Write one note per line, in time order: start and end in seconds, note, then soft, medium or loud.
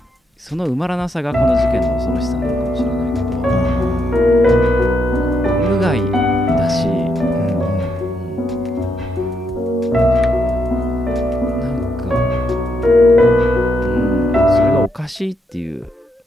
1.31 3.38 B1 soft
1.31 2.41 E5 medium
1.73 2.29 F#3 soft
2.08 2.63 B3 soft
2.42 2.77 A3 soft
2.42 3.45 D5 soft
2.79 3.32 B3 soft
3.13 3.46 F#2 soft
3.44 4.42 B1 soft
3.44 4.11 C#5 medium
3.80 4.32 F#3 soft
4.12 4.43 A#3 soft
4.12 4.42 E4 soft
4.12 4.45 A#4 medium
4.44 5.41 B1 soft
4.44 5.43 B4 medium
4.79 5.31 F#3 soft
5.12 5.41 B3 soft
5.12 5.41 D4 soft
5.44 6.44 G2 soft
5.44 6.12 D5 medium
5.79 6.33 G3 soft
6.13 6.44 B3 soft
6.13 6.45 D4 soft
6.13 6.47 F#5 medium
6.48 7.58 E2 soft
6.48 7.21 E5 medium
6.85 7.45 G3 soft
7.20 7.57 B3 soft
7.20 7.56 C#4 soft
7.20 7.59 D5 soft
7.56 8.71 F#2 soft
7.61 8.77 C#5 soft
8.01 8.62 F#3 soft
8.38 8.73 B3 soft
8.38 8.73 C#4 soft
8.77 9.92 F#2 soft
9.17 9.81 F#3 soft
9.56 9.91 A#3 soft
9.56 9.92 C#4 soft
9.92 12.06 B1 soft
9.92 11.06 E5 medium
10.33 10.92 F#3 soft
10.71 11.29 B3 soft
11.07 11.43 A3 soft
11.07 12.12 D5 medium
11.42 11.98 B3 soft
11.77 12.12 F#2 soft
12.11 13.14 B1 soft
12.11 12.81 C#5 medium
12.49 13.04 F#3 soft
12.83 13.15 A#3 soft
12.83 13.15 E4 soft
12.83 13.18 A#4 medium
13.18 14.30 B1 soft
13.18 14.33 B4 medium
13.56 14.18 F#3 soft
13.97 14.30 B3 soft
13.97 14.30 D4 soft
14.34 14.86 G2 soft
14.34 14.86 E5 medium
14.72 14.86 G3 soft